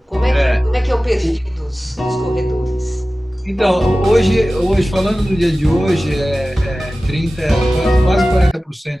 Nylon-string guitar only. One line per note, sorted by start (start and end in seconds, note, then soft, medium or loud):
0.13 1.94 B3 medium
0.13 1.94 D#4 soft
0.13 1.94 F#4 soft
1.97 3.55 B3 medium
1.97 3.56 D#4 soft
1.97 3.56 F#4 medium
3.58 3.80 B3 soft
3.58 3.80 D#4 soft
3.58 3.80 F#4 medium
3.80 5.61 A#3 medium
3.80 5.61 C#4 medium
3.80 5.62 F#4 medium
5.66 7.46 A#3 medium
5.66 7.46 C#4 soft
5.66 7.46 F#4 medium
7.49 7.70 B3 medium
7.49 7.70 D#4 medium
7.49 7.70 F#4 medium
7.85 8.39 B3 medium
7.85 8.39 D#4 medium
7.85 8.40 F#4 medium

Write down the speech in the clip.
como é que é, como é, que é o perfil dos, dos corredores? Então, hoje, hoje, falando do dia de hoje, é, é 30, quase, quase 40%